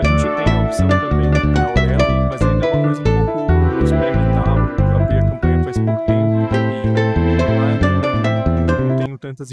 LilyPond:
<<
  \new Staff \with { instrumentName = "Hollow-body jazz guitar" } { \time 7/4 \key a \dorian \tempo 4 = 139 d''4 e''4 d''4 d''8 fis''8 e''8 d''4 c''8 b'4 | a'1. r4 | r4 g'4 a'4 c''4 d''8 d''8 e''4 c''4 | }
  \new Staff \with { instrumentName = "Analog synth pad" } { \time 7/4 \key a \dorian <a d' fis' a'>8 r1. r8 | r4 <c' e' g' b'>8 r8 <c' e' g' b'>8 r1 r8 | r8 <c' e' a' c''>8 r4 <c' e' a' c''>4. r2. r8 | }
  \new Staff \with { instrumentName = "Grand piano" } { \time 7/4 \key a \dorian r8 d'8 e'4 d'8 fis'8 d'8 fis'4 e'4 d'8 e'8 d'8~ | d'8 e'8 fis'4 e'8 c'4 d'8 c'8 e'4 fis'4 e'8 | e'4 c'4 c'4 e'4 d'8 d'8 c'4 d'8 e'8 | }
  \new Staff \with { instrumentName = "Fingered electric bass" } { \clef bass \time 7/4 \key a \dorian d,8 r8 a,,8 r16 fis,8 r16 d,8. d,8 r16 c,8. c,8 r16 a,,8 r16 d8 r16 | a,,8 r8 e,8 r16 d,8 r16 a,,8. a,,8 r16 g,,8. g,,8 r16 e,8 r16 a,8 r16 | a,4 a,8 r16 a,8. e,8. a,8. fis,8 r16 a,8. e,8. c8. | }
>>